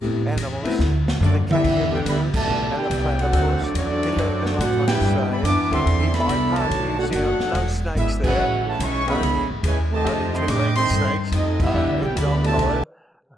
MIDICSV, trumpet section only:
0, 0, Header, 1, 2, 480
1, 0, Start_track
1, 0, Key_signature, 1, "minor"
1, 0, Tempo, 420905
1, 1878, Time_signature, 4, 2, 24, 8
1, 14639, End_track
2, 0, Start_track
2, 0, Title_t, "Trumpet section"
2, 0, Program_c, 0, 61
2, 1409, Note_on_c, 0, 74, 93
2, 1412, Note_on_c, 0, 66, 81
2, 1417, Note_on_c, 0, 60, 80
2, 1418, Note_on_c, 0, 69, 84
2, 1546, Note_off_c, 0, 74, 0
2, 1549, Note_off_c, 0, 66, 0
2, 1553, Note_off_c, 0, 60, 0
2, 1554, Note_off_c, 0, 69, 0
2, 1728, Note_on_c, 0, 62, 94
2, 1731, Note_on_c, 0, 76, 102
2, 1734, Note_on_c, 0, 67, 86
2, 1734, Note_on_c, 0, 71, 85
2, 2166, Note_off_c, 0, 62, 0
2, 2167, Note_off_c, 0, 76, 0
2, 2168, Note_off_c, 0, 71, 0
2, 2169, Note_off_c, 0, 67, 0
2, 2208, Note_on_c, 0, 71, 73
2, 2209, Note_on_c, 0, 74, 73
2, 2209, Note_on_c, 0, 79, 91
2, 2214, Note_on_c, 0, 64, 73
2, 2280, Note_off_c, 0, 71, 0
2, 2281, Note_off_c, 0, 74, 0
2, 2281, Note_off_c, 0, 79, 0
2, 2284, Note_off_c, 0, 64, 0
2, 2376, Note_on_c, 0, 67, 79
2, 2382, Note_on_c, 0, 76, 82
2, 2382, Note_on_c, 0, 83, 93
2, 2383, Note_on_c, 0, 74, 83
2, 2512, Note_off_c, 0, 67, 0
2, 2516, Note_off_c, 0, 83, 0
2, 2517, Note_off_c, 0, 74, 0
2, 2517, Note_off_c, 0, 76, 0
2, 2692, Note_on_c, 0, 81, 100
2, 2694, Note_on_c, 0, 67, 88
2, 2695, Note_on_c, 0, 74, 92
2, 2695, Note_on_c, 0, 76, 87
2, 3127, Note_off_c, 0, 81, 0
2, 3128, Note_off_c, 0, 67, 0
2, 3129, Note_off_c, 0, 74, 0
2, 3129, Note_off_c, 0, 76, 0
2, 3169, Note_on_c, 0, 74, 85
2, 3169, Note_on_c, 0, 79, 102
2, 3172, Note_on_c, 0, 64, 92
2, 3175, Note_on_c, 0, 71, 88
2, 3639, Note_off_c, 0, 74, 0
2, 3639, Note_off_c, 0, 79, 0
2, 3640, Note_off_c, 0, 64, 0
2, 3642, Note_off_c, 0, 71, 0
2, 3658, Note_on_c, 0, 62, 97
2, 3660, Note_on_c, 0, 69, 91
2, 3660, Note_on_c, 0, 72, 88
2, 3662, Note_on_c, 0, 78, 103
2, 4123, Note_off_c, 0, 62, 0
2, 4124, Note_off_c, 0, 69, 0
2, 4124, Note_off_c, 0, 72, 0
2, 4125, Note_off_c, 0, 78, 0
2, 4133, Note_on_c, 0, 66, 82
2, 4134, Note_on_c, 0, 74, 91
2, 4136, Note_on_c, 0, 69, 77
2, 4137, Note_on_c, 0, 60, 83
2, 4277, Note_off_c, 0, 60, 0
2, 4280, Note_off_c, 0, 66, 0
2, 4280, Note_off_c, 0, 69, 0
2, 4281, Note_off_c, 0, 74, 0
2, 4291, Note_on_c, 0, 60, 85
2, 4293, Note_on_c, 0, 66, 84
2, 4293, Note_on_c, 0, 69, 86
2, 4294, Note_on_c, 0, 74, 99
2, 5198, Note_off_c, 0, 60, 0
2, 5200, Note_off_c, 0, 66, 0
2, 5200, Note_off_c, 0, 69, 0
2, 5200, Note_off_c, 0, 74, 0
2, 5244, Note_on_c, 0, 72, 86
2, 5245, Note_on_c, 0, 78, 104
2, 5250, Note_on_c, 0, 62, 92
2, 5252, Note_on_c, 0, 69, 91
2, 5552, Note_off_c, 0, 72, 0
2, 5552, Note_off_c, 0, 78, 0
2, 5554, Note_off_c, 0, 62, 0
2, 5556, Note_off_c, 0, 69, 0
2, 5557, Note_on_c, 0, 71, 101
2, 5561, Note_on_c, 0, 64, 98
2, 5562, Note_on_c, 0, 74, 98
2, 5562, Note_on_c, 0, 79, 109
2, 5999, Note_off_c, 0, 71, 0
2, 6001, Note_off_c, 0, 64, 0
2, 6002, Note_off_c, 0, 74, 0
2, 6002, Note_off_c, 0, 79, 0
2, 6050, Note_on_c, 0, 69, 90
2, 6050, Note_on_c, 0, 74, 92
2, 6057, Note_on_c, 0, 76, 83
2, 6058, Note_on_c, 0, 83, 104
2, 6187, Note_off_c, 0, 76, 0
2, 6201, Note_on_c, 0, 76, 99
2, 6202, Note_on_c, 0, 81, 95
2, 6205, Note_on_c, 0, 86, 104
2, 6208, Note_off_c, 0, 69, 0
2, 6208, Note_off_c, 0, 74, 0
2, 6208, Note_on_c, 0, 71, 94
2, 6212, Note_off_c, 0, 83, 0
2, 6488, Note_off_c, 0, 76, 0
2, 6489, Note_off_c, 0, 81, 0
2, 6490, Note_off_c, 0, 86, 0
2, 6492, Note_off_c, 0, 71, 0
2, 6513, Note_on_c, 0, 76, 99
2, 6514, Note_on_c, 0, 69, 99
2, 6519, Note_on_c, 0, 74, 106
2, 6523, Note_on_c, 0, 84, 114
2, 6990, Note_off_c, 0, 74, 0
2, 6991, Note_off_c, 0, 69, 0
2, 6991, Note_off_c, 0, 76, 0
2, 6995, Note_off_c, 0, 84, 0
2, 7004, Note_on_c, 0, 74, 104
2, 7007, Note_on_c, 0, 69, 95
2, 7007, Note_on_c, 0, 76, 97
2, 7007, Note_on_c, 0, 83, 117
2, 7465, Note_off_c, 0, 74, 0
2, 7477, Note_off_c, 0, 69, 0
2, 7477, Note_off_c, 0, 83, 0
2, 7478, Note_off_c, 0, 76, 0
2, 7479, Note_on_c, 0, 74, 94
2, 7481, Note_on_c, 0, 73, 94
2, 7484, Note_on_c, 0, 66, 100
2, 7484, Note_on_c, 0, 81, 111
2, 7953, Note_off_c, 0, 74, 0
2, 7955, Note_off_c, 0, 73, 0
2, 7956, Note_off_c, 0, 66, 0
2, 7956, Note_off_c, 0, 81, 0
2, 7971, Note_on_c, 0, 73, 78
2, 7973, Note_on_c, 0, 78, 90
2, 7974, Note_on_c, 0, 69, 76
2, 7976, Note_on_c, 0, 62, 80
2, 8042, Note_off_c, 0, 73, 0
2, 8043, Note_off_c, 0, 78, 0
2, 8044, Note_off_c, 0, 69, 0
2, 8046, Note_off_c, 0, 62, 0
2, 8139, Note_on_c, 0, 69, 87
2, 8144, Note_on_c, 0, 62, 79
2, 8146, Note_on_c, 0, 73, 82
2, 8148, Note_on_c, 0, 78, 99
2, 8787, Note_off_c, 0, 69, 0
2, 8789, Note_off_c, 0, 62, 0
2, 8791, Note_off_c, 0, 73, 0
2, 8791, Note_off_c, 0, 78, 0
2, 9101, Note_on_c, 0, 71, 81
2, 9102, Note_on_c, 0, 62, 79
2, 9104, Note_on_c, 0, 76, 90
2, 9105, Note_on_c, 0, 68, 74
2, 9235, Note_off_c, 0, 71, 0
2, 9237, Note_off_c, 0, 62, 0
2, 9238, Note_off_c, 0, 68, 0
2, 9238, Note_off_c, 0, 76, 0
2, 9423, Note_on_c, 0, 73, 88
2, 9424, Note_on_c, 0, 71, 87
2, 9427, Note_on_c, 0, 64, 85
2, 9427, Note_on_c, 0, 78, 100
2, 9853, Note_off_c, 0, 71, 0
2, 9853, Note_off_c, 0, 73, 0
2, 9855, Note_off_c, 0, 64, 0
2, 9855, Note_off_c, 0, 78, 0
2, 9900, Note_on_c, 0, 71, 81
2, 9904, Note_on_c, 0, 64, 75
2, 9904, Note_on_c, 0, 73, 77
2, 9906, Note_on_c, 0, 81, 92
2, 10042, Note_off_c, 0, 71, 0
2, 10045, Note_off_c, 0, 64, 0
2, 10045, Note_off_c, 0, 73, 0
2, 10045, Note_off_c, 0, 81, 0
2, 10052, Note_on_c, 0, 76, 86
2, 10056, Note_on_c, 0, 71, 81
2, 10059, Note_on_c, 0, 80, 87
2, 10061, Note_on_c, 0, 85, 102
2, 10356, Note_off_c, 0, 76, 0
2, 10358, Note_off_c, 0, 71, 0
2, 10359, Note_off_c, 0, 80, 0
2, 10360, Note_off_c, 0, 85, 0
2, 10372, Note_on_c, 0, 73, 91
2, 10372, Note_on_c, 0, 76, 89
2, 10373, Note_on_c, 0, 83, 104
2, 10376, Note_on_c, 0, 68, 94
2, 10807, Note_off_c, 0, 73, 0
2, 10807, Note_off_c, 0, 76, 0
2, 10807, Note_off_c, 0, 83, 0
2, 10809, Note_off_c, 0, 68, 0
2, 11014, Note_on_c, 0, 64, 81
2, 11014, Note_on_c, 0, 71, 81
2, 11015, Note_on_c, 0, 73, 88
2, 11015, Note_on_c, 0, 80, 93
2, 11150, Note_off_c, 0, 64, 0
2, 11150, Note_off_c, 0, 71, 0
2, 11151, Note_off_c, 0, 73, 0
2, 11151, Note_off_c, 0, 80, 0
2, 11332, Note_on_c, 0, 81, 104
2, 11334, Note_on_c, 0, 67, 96
2, 11334, Note_on_c, 0, 72, 89
2, 11334, Note_on_c, 0, 75, 95
2, 11767, Note_off_c, 0, 81, 0
2, 11768, Note_off_c, 0, 67, 0
2, 11768, Note_off_c, 0, 72, 0
2, 11768, Note_off_c, 0, 75, 0
2, 11797, Note_on_c, 0, 69, 82
2, 11797, Note_on_c, 0, 79, 87
2, 11799, Note_on_c, 0, 84, 96
2, 11801, Note_on_c, 0, 75, 83
2, 11956, Note_off_c, 0, 79, 0
2, 11961, Note_off_c, 0, 69, 0
2, 11962, Note_off_c, 0, 84, 0
2, 11963, Note_off_c, 0, 75, 0
2, 11970, Note_on_c, 0, 79, 84
2, 11973, Note_on_c, 0, 86, 97
2, 11976, Note_on_c, 0, 75, 93
2, 11978, Note_on_c, 0, 71, 88
2, 12263, Note_off_c, 0, 79, 0
2, 12264, Note_off_c, 0, 75, 0
2, 12274, Note_on_c, 0, 84, 114
2, 12276, Note_off_c, 0, 86, 0
2, 12276, Note_on_c, 0, 79, 95
2, 12277, Note_on_c, 0, 75, 90
2, 12278, Note_off_c, 0, 71, 0
2, 12281, Note_on_c, 0, 69, 97
2, 12717, Note_off_c, 0, 84, 0
2, 12719, Note_off_c, 0, 75, 0
2, 12719, Note_off_c, 0, 79, 0
2, 12721, Note_off_c, 0, 69, 0
2, 12928, Note_on_c, 0, 67, 80
2, 12929, Note_on_c, 0, 69, 82
2, 12930, Note_on_c, 0, 60, 80
2, 12937, Note_on_c, 0, 75, 96
2, 13212, Note_off_c, 0, 67, 0
2, 13212, Note_off_c, 0, 69, 0
2, 13213, Note_off_c, 0, 60, 0
2, 13217, Note_off_c, 0, 75, 0
2, 13236, Note_on_c, 0, 67, 84
2, 13239, Note_on_c, 0, 71, 86
2, 13242, Note_on_c, 0, 62, 89
2, 13245, Note_on_c, 0, 76, 100
2, 13704, Note_off_c, 0, 71, 0
2, 13712, Note_off_c, 0, 67, 0
2, 13714, Note_on_c, 0, 74, 83
2, 13715, Note_off_c, 0, 62, 0
2, 13715, Note_on_c, 0, 64, 80
2, 13716, Note_on_c, 0, 79, 98
2, 13717, Note_off_c, 0, 76, 0
2, 13718, Note_on_c, 0, 71, 83
2, 13864, Note_off_c, 0, 74, 0
2, 13877, Note_on_c, 0, 76, 83
2, 13878, Note_on_c, 0, 74, 84
2, 13878, Note_on_c, 0, 83, 95
2, 13880, Note_off_c, 0, 64, 0
2, 13881, Note_off_c, 0, 79, 0
2, 13881, Note_on_c, 0, 67, 82
2, 13882, Note_off_c, 0, 71, 0
2, 14188, Note_off_c, 0, 74, 0
2, 14188, Note_off_c, 0, 76, 0
2, 14188, Note_off_c, 0, 83, 0
2, 14190, Note_off_c, 0, 67, 0
2, 14207, Note_on_c, 0, 74, 86
2, 14208, Note_on_c, 0, 81, 102
2, 14209, Note_on_c, 0, 67, 87
2, 14209, Note_on_c, 0, 76, 90
2, 14639, Note_off_c, 0, 67, 0
2, 14639, Note_off_c, 0, 74, 0
2, 14639, Note_off_c, 0, 76, 0
2, 14639, Note_off_c, 0, 81, 0
2, 14639, End_track
0, 0, End_of_file